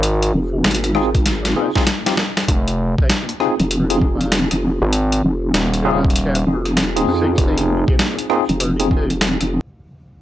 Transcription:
0.00 0.32 G#1 loud
0.00 closed hi-hat medium
0.22 closed hi-hat medium
0.34 0.63 F1 loud
0.64 1.55 G#1 loud
0.64 snare loud
0.64 closed hi-hat soft
0.71 closed hi-hat medium
0.75 closed hi-hat medium
0.84 cross-stick soft
0.84 closed hi-hat medium
0.95 1.09 C4 loud
0.95 1.09 D#4 medium
0.95 1.09 F4 medium
0.95 1.09 G#4 loud
0.95 cross-stick medium
1.15 kick loud
1.15 closed hi-hat soft
1.26 snare medium
1.26 closed hi-hat medium
1.45 snare medium
1.45 closed hi-hat medium
1.56 1.70 C4 medium
1.56 1.70 D#4 medium
1.56 1.70 F4 medium
1.56 1.70 G#4 medium
1.75 1.84 C4 medium
1.75 1.84 D#4 medium
1.75 1.84 F4 medium
1.75 1.84 G#4 loud
1.75 kick medium
1.75 snare medium
1.87 snare medium
1.87 closed hi-hat medium
2.06 2.14 C4 medium
2.06 2.14 D#4 medium
2.06 2.14 F4 medium
2.06 2.14 G4 loud
2.06 snare medium
2.06 closed hi-hat medium
2.17 snare medium
2.37 snare medium
2.37 closed hi-hat soft
2.48 2.95 F1 loud
2.48 kick loud
2.48 closed hi-hat medium
2.68 closed hi-hat medium
2.98 kick loud
3.10 snare loud
3.10 closed hi-hat medium
3.29 closed hi-hat medium
3.40 3.54 C4 loud
3.40 3.54 D#4 medium
3.40 3.54 F4 medium
3.40 3.54 G#4 loud
3.40 cross-stick medium
3.60 4.48 F1 loud
3.60 closed hi-hat soft
3.71 closed hi-hat medium
3.90 3.98 C4 medium
3.90 3.98 D#4 medium
3.90 3.98 F4 medium
3.90 3.98 G#4 medium
3.90 closed hi-hat medium
4.02 kick medium
4.21 closed hi-hat soft
4.32 snare loud
4.32 closed hi-hat medium
4.51 4.79 F1 loud
4.51 cross-stick soft
4.51 closed hi-hat medium
4.82 5.22 G#1 loud
4.93 closed hi-hat medium
5.12 closed hi-hat medium
5.24 5.53 F1 loud
5.54 6.44 D#1 loud
5.54 snare loud
5.54 closed hi-hat medium
5.74 closed hi-hat medium
5.85 5.99 C4 loud
5.85 5.99 D#4 medium
5.85 5.99 F4 medium
5.85 5.99 G#4 loud
6.05 kick loud
6.10 closed hi-hat soft
6.16 closed hi-hat medium
6.35 closed hi-hat medium
6.47 6.89 F1 loud
6.65 cross-stick soft
6.65 closed hi-hat soft
6.77 snare loud
6.77 closed hi-hat medium
6.89 7.06 E1 loud
6.96 8.27 C4 medium
6.96 8.27 D#4 medium
6.96 8.27 F4 medium
6.96 8.27 G#4 loud
6.96 closed hi-hat medium
7.08 7.36 F2 loud
7.38 7.85 F1 loud
7.38 kick loud
7.38 closed hi-hat medium
7.58 closed hi-hat medium
7.88 kick loud
7.99 snare loud
7.99 closed hi-hat medium
8.19 closed hi-hat medium
8.30 8.43 C4 loud
8.30 8.43 D#4 medium
8.30 8.43 F4 medium
8.30 8.43 G#4 loud
8.30 cross-stick medium
8.49 9.38 F1 loud
8.49 closed hi-hat soft
8.60 closed hi-hat medium
8.80 8.88 C4 medium
8.80 8.88 D#4 medium
8.80 8.88 F4 medium
8.80 8.88 G#4 medium
8.80 closed hi-hat medium
8.91 kick medium
9.10 closed hi-hat soft
9.21 snare loud
9.21 closed hi-hat medium
9.41 9.61 F1 loud
9.41 cross-stick soft
9.41 closed hi-hat medium

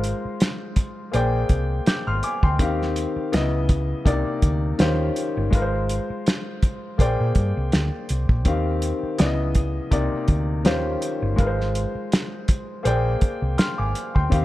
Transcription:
0.00 0.12 G#1 medium
0.00 1.09 G#3 medium
0.00 1.10 F4 medium
0.00 1.11 A#4 medium
0.00 1.12 C5 medium
0.00 closed hi-hat medium
0.25 muted fingered electric bass stroke soft
0.40 snare medium
0.40 closed hi-hat medium
0.76 kick medium
0.76 closed hi-hat medium
1.12 1.43 A#1 medium
1.12 2.56 A#3 medium
1.12 2.56 G#4 medium
1.12 2.57 C5 medium
1.12 2.58 D5 medium
1.12 closed hi-hat medium
1.16 1.86 G5 medium
1.49 1.79 C2 medium
1.49 kick medium
1.49 closed hi-hat medium
1.86 2.06 D6 soft
1.86 2.06 G6 medium
1.86 muted fingered electric bass stroke soft
1.86 snare medium
1.86 closed hi-hat medium
2.07 2.20 G#1 medium
2.07 2.23 C6 medium
2.07 2.23 F6 medium
2.23 2.42 G#5 medium
2.23 2.42 D6 medium
2.23 closed hi-hat medium
2.43 2.60 D2 medium
2.43 2.78 G5 soft
2.43 2.78 C6 medium
2.43 kick medium
2.59 3.05 D#2 medium
2.59 3.33 D#3 medium
2.59 3.33 C4 medium
2.59 3.33 G4 medium
2.59 3.34 F5 medium
2.59 kick medium
2.59 closed hi-hat medium
2.82 snare soft
2.96 closed hi-hat medium
3.16 muted fingered electric bass stroke soft
3.32 3.92 C#2 medium
3.32 4.06 C#3 medium
3.32 4.06 B3 medium
3.32 4.06 E4 medium
3.32 4.07 D#5 medium
3.32 snare loud
3.32 closed hi-hat medium
3.69 kick medium
3.69 closed hi-hat medium
4.05 4.22 C2 medium
4.05 4.79 C3 medium
4.05 4.79 A#3 medium
4.05 4.79 D#4 medium
4.05 4.80 D5 medium
4.05 kick medium
4.05 closed hi-hat medium
4.27 muted fingered electric bass stroke soft
4.42 4.72 D2 medium
4.42 kick medium
4.42 closed hi-hat medium
4.79 5.09 D#2 medium
4.79 5.52 D#3 medium
4.79 5.53 C#4 medium
4.79 5.51 F4 medium
4.79 5.53 G4 medium
4.79 5.53 C5 medium
4.79 snare medium
4.79 closed hi-hat medium
5.16 closed hi-hat medium
5.37 5.50 G1 medium
5.50 5.98 G#1 medium
5.50 6.95 G#3 medium
5.50 6.96 F4 medium
5.50 6.97 A#4 medium
5.50 kick medium
5.50 closed hi-hat medium
5.55 5.61 B4 medium
5.62 6.99 C5 medium
5.89 closed hi-hat medium
6.10 muted fingered electric bass stroke soft
6.26 snare medium
6.26 closed hi-hat medium
6.63 kick medium
6.63 closed hi-hat medium
6.98 7.15 A#1 medium
6.98 8.42 A#3 medium
6.98 8.42 G#4 medium
6.98 8.43 C5 medium
6.98 8.44 D5 medium
6.98 8.44 G5 medium
6.98 kick medium
6.98 closed hi-hat medium
7.20 7.33 A#2 medium
7.35 7.52 G2 medium
7.35 kick medium
7.35 closed hi-hat medium
7.57 7.70 C2 medium
7.72 7.89 D2 medium
7.72 snare medium
7.72 closed hi-hat medium
8.09 8.26 C2 medium
8.09 closed hi-hat medium
8.29 8.46 A#1 medium
8.29 kick medium
8.45 8.91 D#2 medium
8.45 9.19 D#3 medium
8.45 9.19 C4 medium
8.45 9.19 G4 medium
8.45 9.20 F5 medium
8.45 kick loud
8.45 closed hi-hat medium
8.82 closed hi-hat medium
9.03 muted fingered electric bass stroke soft
9.18 9.79 C#2 medium
9.18 9.92 C#3 medium
9.18 9.92 B3 medium
9.18 9.92 E4 medium
9.18 9.27 D5 medium
9.18 snare medium
9.18 closed hi-hat medium
9.26 9.96 D#5 medium
9.55 kick medium
9.55 closed hi-hat medium
9.91 10.08 C2 medium
9.91 10.65 C3 medium
9.91 10.65 A#3 medium
9.91 10.65 D#4 medium
9.91 10.66 D5 medium
9.91 kick medium
9.91 closed hi-hat medium
10.13 muted fingered electric bass stroke soft
10.28 10.66 D2 medium
10.28 kick medium
10.28 closed hi-hat medium
10.64 10.95 D#2 medium
10.64 11.38 D#3 medium
10.64 11.38 C#4 medium
10.64 11.36 F4 medium
10.64 11.39 G4 medium
10.64 11.39 C5 medium
10.64 snare medium
10.64 closed hi-hat medium
11.02 closed hi-hat medium
11.22 11.36 G1 medium
11.36 11.84 G#1 medium
11.36 12.81 G#3 medium
11.36 12.82 F4 medium
11.36 12.82 A#4 medium
11.36 kick medium
11.36 closed hi-hat medium
11.40 11.47 B4 medium
11.47 12.83 C5 medium
11.61 snare soft
11.75 closed hi-hat medium
11.95 muted fingered electric bass stroke soft
12.12 snare loud
12.12 closed hi-hat medium
12.48 kick medium
12.48 closed hi-hat medium
12.83 13.15 A#1 medium
12.83 14.28 A#3 medium
12.83 14.28 G#4 medium
12.83 14.29 C5 medium
12.83 14.29 D5 medium
12.83 closed hi-hat medium
12.87 13.58 G5 medium
13.21 muted fingered electric bass stroke soft
13.21 kick medium
13.21 closed hi-hat medium
13.42 13.56 C2 medium
13.58 13.77 C6 soft
13.58 13.77 F6 medium
13.58 snare medium
13.58 closed hi-hat medium
13.78 13.92 G#1 medium
13.78 14.13 G#5 soft
13.78 14.13 D6 medium
13.95 closed hi-hat medium
14.15 14.29 D2 medium
14.15 14.45 G5 soft
14.15 14.45 C6 medium
14.15 kick medium
14.30 14.45 D#2 loud
14.30 14.45 D#3 medium
14.30 14.45 C4 medium
14.30 14.45 G4 medium
14.30 14.45 F5 medium
14.30 kick loud
14.30 closed hi-hat medium

